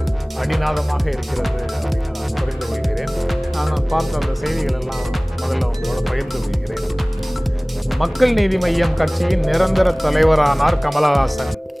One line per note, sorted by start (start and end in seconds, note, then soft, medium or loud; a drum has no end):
0.07 0.41 D2 loud
0.07 kick loud
0.07 closed hi-hat medium
0.07 shaker medium
0.20 closed hi-hat medium
0.20 shaker soft
0.30 open hi-hat loud
0.43 0.64 D2 loud
0.43 closed hi-hat soft
0.43 shaker medium
0.53 kick loud
0.53 clap loud
0.53 closed hi-hat medium
0.53 shaker medium
0.67 0.75 D2 loud
0.67 closed hi-hat medium
0.67 shaker soft
0.77 1.11 D2 loud
0.77 open hi-hat loud
0.77 high woodblock medium
0.90 closed hi-hat soft
0.90 shaker medium
1.00 kick loud
1.00 closed hi-hat medium
1.00 shaker medium
1.13 1.34 D2 loud
1.13 closed hi-hat medium
1.13 shaker soft
1.23 open hi-hat loud
1.36 1.44 F1 loud
1.36 closed hi-hat soft
1.36 shaker medium
1.46 1.90 D2 loud
1.46 kick loud
1.46 clap loud
1.46 closed hi-hat medium
1.46 shaker medium
1.59 closed hi-hat medium
1.59 shaker soft
1.69 open hi-hat loud
1.69 high woodblock medium
1.82 closed hi-hat soft
1.82 shaker medium
1.92 kick loud
1.92 closed hi-hat medium
1.92 shaker medium
2.05 closed hi-hat medium
2.05 shaker soft
2.15 open hi-hat loud
2.28 2.49 D2 medium
2.28 closed hi-hat soft
2.28 shaker medium
2.38 kick loud
2.38 clap loud
2.38 closed hi-hat medium
2.38 shaker medium
2.51 2.60 D2 medium
2.51 closed hi-hat medium
2.51 shaker soft
2.61 2.95 D2 loud
2.61 open hi-hat loud
2.61 high woodblock medium
2.74 closed hi-hat soft
2.74 shaker medium
2.84 kick loud
2.84 closed hi-hat medium
2.84 shaker medium
2.97 3.41 F1 loud
2.97 closed hi-hat medium
2.97 shaker soft
3.07 open hi-hat loud
3.07 high woodblock medium
3.20 closed hi-hat soft
3.20 shaker medium
3.30 kick loud
3.30 clap loud
3.30 closed hi-hat medium
3.30 shaker medium
3.43 3.75 D2 loud
3.43 closed hi-hat medium
3.43 shaker soft
3.54 open hi-hat loud
3.67 closed hi-hat soft
3.67 high woodblock medium
3.67 shaker medium
3.77 4.11 E1 loud
3.77 kick loud
3.77 closed hi-hat medium
3.77 shaker medium
3.90 3.96 A4 medium
3.90 closed hi-hat medium
3.90 shaker soft
4.00 4.08 A4 medium
4.00 open hi-hat loud
4.13 4.34 E1 loud
4.13 closed hi-hat soft
4.13 shaker medium
4.23 kick loud
4.23 clap loud
4.23 closed hi-hat medium
4.23 shaker medium
4.36 4.44 E1 loud
4.36 closed hi-hat medium
4.36 shaker soft
4.46 4.80 E1 loud
4.46 open hi-hat loud
4.46 high woodblock medium
4.59 closed hi-hat soft
4.59 shaker medium
4.69 kick loud
4.69 closed hi-hat medium
4.69 shaker medium
4.82 5.03 E1 loud
4.82 closed hi-hat medium
4.82 shaker soft
4.92 5.09 B4 medium
4.92 open hi-hat loud
5.05 5.13 G1 loud
5.05 closed hi-hat soft
5.05 shaker medium
5.15 5.60 E2 loud
5.15 kick loud
5.15 clap loud
5.15 closed hi-hat medium
5.15 shaker medium
5.28 closed hi-hat medium
5.28 shaker soft
5.38 open hi-hat loud
5.38 high woodblock medium
5.51 closed hi-hat soft
5.51 shaker medium
5.61 5.95 E1 loud
5.61 kick loud
5.61 closed hi-hat medium
5.61 shaker medium
5.74 6.20 A4 medium
5.74 closed hi-hat medium
5.74 shaker soft
5.84 open hi-hat loud
5.97 6.18 E1 loud
5.97 closed hi-hat soft
5.97 shaker medium
6.07 kick loud
6.07 clap loud
6.07 closed hi-hat medium
6.07 shaker medium
6.20 6.29 E1 medium
6.20 closed hi-hat medium
6.20 shaker soft
6.30 6.64 E1 loud
6.30 open hi-hat loud
6.30 high woodblock medium
6.44 closed hi-hat soft
6.44 shaker medium
6.54 kick loud
6.54 closed hi-hat medium
6.54 shaker medium
6.67 6.88 E1 loud
6.67 closed hi-hat medium
6.67 shaker soft
6.77 open hi-hat loud
6.77 high woodblock medium
6.90 6.98 G1 loud
6.90 closed hi-hat soft
6.90 shaker medium
7.00 7.34 E1 loud
7.00 kick loud
7.00 clap loud
7.00 closed hi-hat medium
7.00 shaker medium
7.13 closed hi-hat medium
7.13 shaker soft
7.23 open hi-hat loud
7.36 7.44 E1 medium
7.36 closed hi-hat soft
7.36 high woodblock medium
7.36 shaker medium
7.46 7.80 E1 loud
7.46 kick loud
7.46 closed hi-hat medium
7.46 shaker medium
7.59 closed hi-hat medium
7.59 shaker soft
7.69 open hi-hat loud
7.82 8.03 E1 loud
7.82 closed hi-hat soft
7.82 shaker medium
7.92 kick loud
7.92 clap loud
7.92 closed hi-hat medium
7.92 shaker medium
8.05 8.14 E1 loud
8.05 closed hi-hat medium
8.05 shaker soft
8.15 8.49 E1 loud
8.15 open hi-hat loud
8.15 high woodblock medium
8.28 closed hi-hat soft
8.28 shaker medium
8.38 kick loud
8.38 closed hi-hat medium
8.38 shaker medium
8.51 8.72 E1 loud
8.51 closed hi-hat soft
8.51 shaker soft
8.61 open hi-hat loud
8.74 8.83 G1 loud
8.74 closed hi-hat soft
8.74 shaker medium
8.84 9.29 E2 loud
8.84 kick loud
8.84 clap loud
8.84 closed hi-hat medium
8.84 shaker medium
8.97 closed hi-hat medium
8.97 shaker soft
9.08 open hi-hat loud
9.08 high woodblock medium
9.21 closed hi-hat soft
9.21 shaker medium
9.30 9.64 E1 loud
9.30 kick loud
9.30 closed hi-hat medium
9.30 shaker medium
9.44 closed hi-hat medium
9.44 shaker soft
9.54 open hi-hat loud
9.67 9.88 E1 loud
9.67 closed hi-hat soft
9.67 shaker medium
9.76 kick loud
9.76 clap loud
9.76 closed hi-hat medium
9.76 shaker medium
9.90 9.98 E1 loud
9.90 closed hi-hat medium
9.90 shaker soft
10.00 10.21 F1 loud
10.00 open hi-hat loud
10.00 high woodblock medium
10.13 closed hi-hat soft
10.13 shaker medium
10.23 10.44 E1 loud
10.23 kick loud
10.23 closed hi-hat medium
10.23 shaker medium
10.36 closed hi-hat medium
10.36 shaker soft
10.46 10.67 E1 medium
10.46 open hi-hat loud
10.46 high woodblock medium
10.59 closed hi-hat soft
10.59 shaker medium
10.69 10.80 E1 loud
10.69 kick loud
10.69 clap loud
10.69 closed hi-hat medium
10.69 shaker medium
10.82 closed hi-hat medium
10.82 shaker soft
10.92 open hi-hat loud
11.05 closed hi-hat soft
11.05 high woodblock medium
11.05 shaker medium
11.15 11.49 D2 loud
11.15 kick loud
11.15 closed hi-hat medium
11.15 shaker medium
11.28 11.35 A4 medium
11.28 closed hi-hat soft
11.28 shaker soft
11.38 11.47 A4 medium
11.38 open hi-hat loud
11.51 11.54 D2 medium
11.51 closed hi-hat soft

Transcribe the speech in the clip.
அடிநாதமாக இருக்கிறது அப்படின்னு நான் புரிந்து கொள்கிறேன். நான் பார்த்த அந்த செய்திகள் எல்லாம் முதல்ல உங்களோட பகிர்ந்து கொள்கிறேன். மக்கள் நீதி மையம் கட்சியின் நிரந்தர தலைவரானார் கமலஹாசன்.